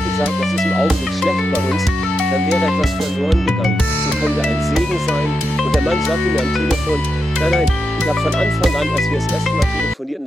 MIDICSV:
0, 0, Header, 1, 4, 480
1, 0, Start_track
1, 0, Tempo, 645856
1, 1388, Time_signature, 6, 3, 24, 8
1, 7384, End_track
2, 0, Start_track
2, 0, Title_t, "Clean electric guitar"
2, 0, Program_c, 0, 27
2, 0, Note_on_c, 0, 69, 100
2, 202, Note_off_c, 0, 69, 0
2, 202, Note_on_c, 0, 72, 90
2, 315, Note_off_c, 0, 72, 0
2, 317, Note_on_c, 0, 74, 81
2, 429, Note_off_c, 0, 74, 0
2, 432, Note_on_c, 0, 76, 76
2, 682, Note_off_c, 0, 76, 0
2, 682, Note_on_c, 0, 72, 89
2, 794, Note_off_c, 0, 72, 0
2, 794, Note_on_c, 0, 74, 77
2, 907, Note_off_c, 0, 74, 0
2, 910, Note_on_c, 0, 72, 71
2, 1029, Note_off_c, 0, 72, 0
2, 1029, Note_on_c, 0, 69, 67
2, 1274, Note_off_c, 0, 69, 0
2, 1274, Note_on_c, 0, 71, 75
2, 1391, Note_off_c, 0, 71, 0
2, 1401, Note_on_c, 0, 66, 100
2, 1510, Note_off_c, 0, 66, 0
2, 1510, Note_on_c, 0, 69, 78
2, 1629, Note_off_c, 0, 69, 0
2, 1633, Note_on_c, 0, 66, 81
2, 1870, Note_off_c, 0, 66, 0
2, 1873, Note_on_c, 0, 69, 78
2, 1991, Note_off_c, 0, 69, 0
2, 1993, Note_on_c, 0, 72, 80
2, 2104, Note_off_c, 0, 72, 0
2, 2107, Note_on_c, 0, 76, 82
2, 2224, Note_off_c, 0, 76, 0
2, 2224, Note_on_c, 0, 72, 69
2, 2459, Note_off_c, 0, 72, 0
2, 2459, Note_on_c, 0, 69, 71
2, 2582, Note_off_c, 0, 69, 0
2, 2585, Note_on_c, 0, 71, 73
2, 2707, Note_off_c, 0, 71, 0
2, 2710, Note_on_c, 0, 78, 79
2, 2820, Note_on_c, 0, 69, 98
2, 2829, Note_off_c, 0, 78, 0
2, 3058, Note_off_c, 0, 69, 0
2, 3058, Note_on_c, 0, 72, 79
2, 3170, Note_off_c, 0, 72, 0
2, 3170, Note_on_c, 0, 74, 72
2, 3299, Note_off_c, 0, 74, 0
2, 3299, Note_on_c, 0, 76, 69
2, 3535, Note_off_c, 0, 76, 0
2, 3538, Note_on_c, 0, 71, 90
2, 3652, Note_off_c, 0, 71, 0
2, 3652, Note_on_c, 0, 72, 77
2, 3777, Note_off_c, 0, 72, 0
2, 3780, Note_on_c, 0, 71, 74
2, 3905, Note_off_c, 0, 71, 0
2, 3905, Note_on_c, 0, 69, 71
2, 4146, Note_off_c, 0, 69, 0
2, 4154, Note_on_c, 0, 72, 79
2, 4268, Note_on_c, 0, 66, 96
2, 4271, Note_off_c, 0, 72, 0
2, 4388, Note_off_c, 0, 66, 0
2, 4396, Note_on_c, 0, 69, 76
2, 4508, Note_on_c, 0, 66, 82
2, 4512, Note_off_c, 0, 69, 0
2, 4748, Note_off_c, 0, 66, 0
2, 4748, Note_on_c, 0, 69, 75
2, 4867, Note_off_c, 0, 69, 0
2, 4872, Note_on_c, 0, 71, 84
2, 4989, Note_off_c, 0, 71, 0
2, 4997, Note_on_c, 0, 74, 89
2, 5123, Note_off_c, 0, 74, 0
2, 5123, Note_on_c, 0, 71, 75
2, 5363, Note_off_c, 0, 71, 0
2, 5363, Note_on_c, 0, 69, 74
2, 5472, Note_off_c, 0, 69, 0
2, 5472, Note_on_c, 0, 71, 75
2, 5589, Note_off_c, 0, 71, 0
2, 5598, Note_on_c, 0, 78, 86
2, 5712, Note_off_c, 0, 78, 0
2, 5718, Note_on_c, 0, 67, 92
2, 5952, Note_off_c, 0, 67, 0
2, 5957, Note_on_c, 0, 71, 72
2, 6071, Note_off_c, 0, 71, 0
2, 6071, Note_on_c, 0, 74, 78
2, 6189, Note_off_c, 0, 74, 0
2, 6196, Note_on_c, 0, 76, 80
2, 6431, Note_off_c, 0, 76, 0
2, 6435, Note_on_c, 0, 71, 83
2, 6551, Note_off_c, 0, 71, 0
2, 6554, Note_on_c, 0, 72, 75
2, 6670, Note_off_c, 0, 72, 0
2, 6675, Note_on_c, 0, 71, 82
2, 6790, Note_off_c, 0, 71, 0
2, 6790, Note_on_c, 0, 69, 68
2, 7028, Note_off_c, 0, 69, 0
2, 7032, Note_on_c, 0, 72, 76
2, 7149, Note_off_c, 0, 72, 0
2, 7154, Note_on_c, 0, 67, 94
2, 7270, Note_off_c, 0, 67, 0
2, 7280, Note_on_c, 0, 71, 79
2, 7384, Note_off_c, 0, 71, 0
2, 7384, End_track
3, 0, Start_track
3, 0, Title_t, "Picked electric bass"
3, 0, Program_c, 1, 34
3, 0, Note_on_c, 1, 42, 112
3, 175, Note_off_c, 1, 42, 0
3, 189, Note_on_c, 1, 42, 92
3, 641, Note_off_c, 1, 42, 0
3, 674, Note_on_c, 1, 42, 104
3, 1124, Note_off_c, 1, 42, 0
3, 1164, Note_on_c, 1, 42, 85
3, 1383, Note_off_c, 1, 42, 0
3, 1390, Note_on_c, 1, 42, 105
3, 2080, Note_off_c, 1, 42, 0
3, 2109, Note_on_c, 1, 42, 105
3, 2819, Note_off_c, 1, 42, 0
3, 2819, Note_on_c, 1, 38, 106
3, 3050, Note_off_c, 1, 38, 0
3, 3067, Note_on_c, 1, 38, 101
3, 3520, Note_off_c, 1, 38, 0
3, 4034, Note_on_c, 1, 38, 83
3, 4257, Note_off_c, 1, 38, 0
3, 4267, Note_on_c, 1, 38, 117
3, 4957, Note_off_c, 1, 38, 0
3, 5703, Note_on_c, 1, 33, 106
3, 5931, Note_off_c, 1, 33, 0
3, 5942, Note_on_c, 1, 33, 107
3, 6396, Note_off_c, 1, 33, 0
3, 6423, Note_on_c, 1, 33, 107
3, 6877, Note_off_c, 1, 33, 0
3, 6913, Note_on_c, 1, 33, 90
3, 7136, Note_off_c, 1, 33, 0
3, 7154, Note_on_c, 1, 33, 103
3, 7384, Note_off_c, 1, 33, 0
3, 7384, End_track
4, 0, Start_track
4, 0, Title_t, "Drums"
4, 192, Note_on_c, 9, 51, 87
4, 266, Note_off_c, 9, 51, 0
4, 428, Note_on_c, 9, 51, 87
4, 502, Note_off_c, 9, 51, 0
4, 668, Note_on_c, 9, 51, 115
4, 670, Note_on_c, 9, 36, 90
4, 671, Note_on_c, 9, 38, 122
4, 743, Note_off_c, 9, 51, 0
4, 744, Note_off_c, 9, 36, 0
4, 745, Note_off_c, 9, 38, 0
4, 907, Note_on_c, 9, 51, 79
4, 982, Note_off_c, 9, 51, 0
4, 1152, Note_on_c, 9, 51, 88
4, 1227, Note_off_c, 9, 51, 0
4, 1387, Note_on_c, 9, 51, 111
4, 1388, Note_on_c, 9, 36, 125
4, 1461, Note_off_c, 9, 51, 0
4, 1463, Note_off_c, 9, 36, 0
4, 1625, Note_on_c, 9, 51, 74
4, 1699, Note_off_c, 9, 51, 0
4, 1867, Note_on_c, 9, 51, 85
4, 1941, Note_off_c, 9, 51, 0
4, 2108, Note_on_c, 9, 36, 78
4, 2116, Note_on_c, 9, 38, 74
4, 2182, Note_off_c, 9, 36, 0
4, 2190, Note_off_c, 9, 38, 0
4, 2229, Note_on_c, 9, 38, 63
4, 2303, Note_off_c, 9, 38, 0
4, 2468, Note_on_c, 9, 36, 80
4, 2542, Note_off_c, 9, 36, 0
4, 2592, Note_on_c, 9, 43, 118
4, 2666, Note_off_c, 9, 43, 0
4, 2708, Note_on_c, 9, 43, 97
4, 2782, Note_off_c, 9, 43, 0
4, 2820, Note_on_c, 9, 49, 119
4, 2824, Note_on_c, 9, 36, 112
4, 2894, Note_off_c, 9, 49, 0
4, 2898, Note_off_c, 9, 36, 0
4, 3062, Note_on_c, 9, 51, 88
4, 3136, Note_off_c, 9, 51, 0
4, 3297, Note_on_c, 9, 51, 84
4, 3371, Note_off_c, 9, 51, 0
4, 3540, Note_on_c, 9, 51, 118
4, 3542, Note_on_c, 9, 36, 81
4, 3542, Note_on_c, 9, 38, 120
4, 3614, Note_off_c, 9, 51, 0
4, 3616, Note_off_c, 9, 36, 0
4, 3616, Note_off_c, 9, 38, 0
4, 3776, Note_on_c, 9, 51, 84
4, 3851, Note_off_c, 9, 51, 0
4, 4019, Note_on_c, 9, 51, 95
4, 4094, Note_off_c, 9, 51, 0
4, 4264, Note_on_c, 9, 51, 102
4, 4265, Note_on_c, 9, 36, 123
4, 4339, Note_off_c, 9, 51, 0
4, 4340, Note_off_c, 9, 36, 0
4, 4496, Note_on_c, 9, 51, 86
4, 4570, Note_off_c, 9, 51, 0
4, 4741, Note_on_c, 9, 51, 83
4, 4815, Note_off_c, 9, 51, 0
4, 4984, Note_on_c, 9, 51, 121
4, 4986, Note_on_c, 9, 36, 90
4, 4987, Note_on_c, 9, 38, 114
4, 5059, Note_off_c, 9, 51, 0
4, 5060, Note_off_c, 9, 36, 0
4, 5061, Note_off_c, 9, 38, 0
4, 5234, Note_on_c, 9, 51, 74
4, 5309, Note_off_c, 9, 51, 0
4, 5466, Note_on_c, 9, 51, 84
4, 5541, Note_off_c, 9, 51, 0
4, 5702, Note_on_c, 9, 51, 102
4, 5706, Note_on_c, 9, 36, 111
4, 5776, Note_off_c, 9, 51, 0
4, 5780, Note_off_c, 9, 36, 0
4, 5950, Note_on_c, 9, 51, 74
4, 6024, Note_off_c, 9, 51, 0
4, 6184, Note_on_c, 9, 51, 77
4, 6259, Note_off_c, 9, 51, 0
4, 6417, Note_on_c, 9, 51, 106
4, 6420, Note_on_c, 9, 38, 127
4, 6425, Note_on_c, 9, 36, 88
4, 6492, Note_off_c, 9, 51, 0
4, 6494, Note_off_c, 9, 38, 0
4, 6499, Note_off_c, 9, 36, 0
4, 6665, Note_on_c, 9, 51, 72
4, 6739, Note_off_c, 9, 51, 0
4, 6903, Note_on_c, 9, 51, 84
4, 6977, Note_off_c, 9, 51, 0
4, 7150, Note_on_c, 9, 36, 114
4, 7150, Note_on_c, 9, 51, 110
4, 7224, Note_off_c, 9, 36, 0
4, 7225, Note_off_c, 9, 51, 0
4, 7384, End_track
0, 0, End_of_file